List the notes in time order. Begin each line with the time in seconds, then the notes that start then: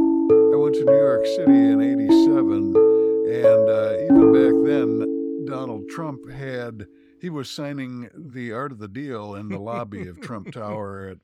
Already playing: C#4 E4 A5
0.30 A4
0.87 C#5
1.47 C#4
2.09 E4
2.75 A4
3.44 C#5
4.10 C#4
4.15 E4
4.22 A4